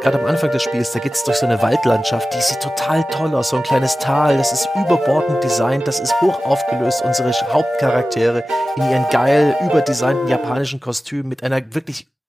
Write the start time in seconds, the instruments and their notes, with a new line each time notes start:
0.03 charango G4 A#4 D5 G5 A#5, quena A#4 D5
0.34 charango A#4 D5 G5 A#5
0.48 charango A#4 D5 A#5
0.66 charango G4 A#4 D5 G5 A#5
0.95 charango A#4 D5 G5 A#5
1.12 charango A#4 D5 A#5
1.24 quena A4 D5, charango A4
1.29 charango C5 F5
1.41 quena C5 F5
1.56 charango A4 C5 F5, quena D5 G5
1.72 charango C5 F5, quena F5 A5
1.89 charango A4 C5 F5
2.03 quena D5 G5
2.19 charango A4 C5 F5
2.31 quena C5 F5
2.35 charango C5 F5
2.48 charango G4 A#4 D5 G5 A#5, quena D5 G5
2.79 charango A#4 D5 G5 A#5
2.94 charango A#4 D5 A#5
3.09 charango G4 A#4 D5 G5 A#5
3.38 charango A#4 D5 G5 A#5
3.55 charango A#4 D5 A#5
3.68 charango G4 A#4 D#5 G5 A#5, quena D#5 A#5
3.81 quena D#5 G5
3.96 quena D#5 G5, charango G5 A#5
4.00 charango A#4 D#5
4.14 charango A#4 D#5 A#5
4.29 charango G4 A#4 D#5 G5 A#5
4.40 quena D5 F5
4.54 quena D#5 G5
4.59 charango A#4 D#5 G5 A#5
4.76 charango A#4 D#5 A#5
4.82 quena C5 F5
4.89 charango A4 C5 F5
4.98 quena A4 D5
5.12 quena F4
5.18 charango A4 C5 F5, quena C5
5.34 charango C5 F5
5.49 charango A4 C5 F5
5.80 charango A4 C5 F5
5.94 charango C5 F5
6.08 charango A#4 D5 F5, quena F5 A#5
6.24 quena D5 G5
6.38 charango A#4 D5 F5, quena D5 G5
6.51 charango D5 F5
6.67 charango A#4 D5 F5
6.85 quena C5 F5
6.97 charango A#4 D5 F5, quena C5 F5
7.12 charango D5 F5
7.27 charango A#4 D5 F5, quena D5
7.33 quena G5
7.45 quena A#4 C5
7.50 quena C5 D5 F5
7.56 charango A#4 D5 F5, quena F5
7.60 quena A#4 D5
7.74 charango D5 F5
7.88 charango A#4 D5 F5
8.19 charango A#4 D5 F5
8.33 charango D5 F5
8.49 charango G4 A#4 D#5 G5 A#5, quena D#5 A#5
8.65 quena D#5 G5
8.78 charango A#4 D#5 G5 A#5, quena D#5 G5
8.93 charango A#4 D#5 A#5
9.09 charango G4 A#4 D#5 G5 A#5
9.23 quena D5 F5
9.38 charango A#4 D#5 G5 A#5, quena D#5 G5
9.52 charango A#4 D#5 A#5
9.67 charango A4 C5 F5, quena C5
9.71 quena F5
9.86 quena A4 D5
9.98 quena F4 C5, charango A4 C5 F5
10.14 charango C5 F5
10.28 charango A4 C5 F5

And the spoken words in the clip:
Gerade am Anfang des Spiels, da geht's durch so eine Waldlandschaft, die sieht total toll aus. So ein kleines Tal, das ist überbordend designt, das ist hoch aufgelöst. Unsere Hauptcharaktere in ihren geil überdesignten japanischen Kostümen mit einer wirklich